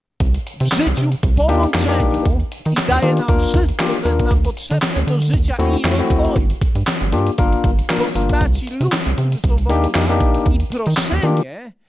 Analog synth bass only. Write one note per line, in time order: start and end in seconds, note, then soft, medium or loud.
0.20 0.38 C2 medium
0.61 0.68 C3 loud
0.86 0.94 C2 loud
0.97 1.15 C3 medium
1.23 1.50 C2 loud
1.49 1.66 D#2 loud
1.74 2.02 F2 medium
2.00 2.18 A#1 medium
2.26 2.43 D#2 loud
2.66 2.74 D#3 loud
2.91 2.99 D#2 medium
3.03 3.20 D#3 loud
3.29 3.46 D#2 medium
3.54 3.72 D#2 loud
4.05 4.23 D#2 medium
4.31 4.48 D2 loud
4.71 4.79 D3 loud
4.96 5.04 D2 loud
5.07 5.35 D3 loud
5.34 5.51 D2 medium
5.59 5.76 D#2 medium
5.84 6.02 F2 loud
6.10 6.28 D2 medium
6.36 6.54 G1 loud
6.75 6.83 G2 medium
7.01 7.14 G1 loud
7.12 7.30 G2 medium
7.39 7.56 G1 medium
7.64 7.82 G1 loud
8.15 8.33 G1 medium
8.41 8.59 C2 loud
8.80 8.88 C3 medium
9.06 9.14 C2 loud
9.18 9.36 C3 loud
9.44 9.71 C2 loud
9.69 9.87 D#2 loud
9.95 10.22 F2 medium
10.21 10.38 A#1 medium
10.46 10.64 D#2 loud
10.87 10.94 D#3 loud
11.12 11.20 D#2 medium
11.23 11.41 D#3 medium